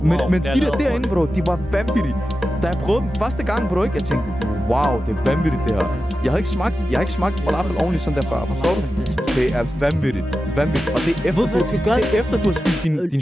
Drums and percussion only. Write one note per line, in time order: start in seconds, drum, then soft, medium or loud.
0.19 cross-stick medium
0.19 closed hi-hat medium
0.61 closed hi-hat medium
0.73 cross-stick medium
1.04 cross-stick medium
1.04 closed hi-hat medium
1.46 closed hi-hat medium
1.88 closed hi-hat medium
2.31 closed hi-hat medium
2.42 cross-stick medium
2.73 closed hi-hat medium
3.15 closed hi-hat medium
3.57 cross-stick medium
3.57 closed hi-hat medium
3.99 closed hi-hat medium
4.11 cross-stick medium
4.42 cross-stick medium
4.42 closed hi-hat medium
4.84 closed hi-hat medium
5.26 closed hi-hat medium
5.68 closed hi-hat medium
5.80 cross-stick medium
6.11 closed hi-hat medium
6.53 closed hi-hat medium
6.95 cross-stick medium
6.95 closed hi-hat medium
7.07 closed hi-hat soft
7.37 closed hi-hat medium
7.49 cross-stick medium
7.80 cross-stick medium
7.80 closed hi-hat medium
8.22 closed hi-hat medium
8.64 cross-stick medium
8.64 snare medium
8.64 closed hi-hat medium
8.97 high conga medium
9.06 closed hi-hat medium
9.06 low conga medium
9.18 cross-stick medium
9.27 snare loud
9.48 closed hi-hat medium
9.48 high conga medium
9.48 low conga medium
9.91 closed hi-hat medium
10.02 high conga medium
10.33 cross-stick medium
10.33 closed hi-hat medium
10.67 high conga medium
10.75 snare medium
10.75 closed hi-hat medium
10.75 low conga medium
10.87 cross-stick medium
10.96 snare loud
11.17 closed hi-hat medium
11.17 high conga medium
11.60 closed hi-hat medium
11.71 high conga medium
11.71 low conga medium
12.02 cross-stick medium
12.02 snare medium
12.02 closed hi-hat medium
12.35 high conga loud
12.44 closed hi-hat medium
12.44 low conga medium
12.56 cross-stick medium
12.65 snare loud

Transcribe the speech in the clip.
Men, Wow, men de bliver der derinde, bro, de var vanvittige. Da jeg prøvede dem første gang, bro, ikke? Jeg tænkte, wow, det er vanvittigt, det her. Mm. Jeg har ikke smagt, jeg har ikke smagt falafel ordentligt sådan der før, forstår du? Det er vanvittigt. Vanvittigt. Og det er efter, Ved du, du, det er efter du har spist din, din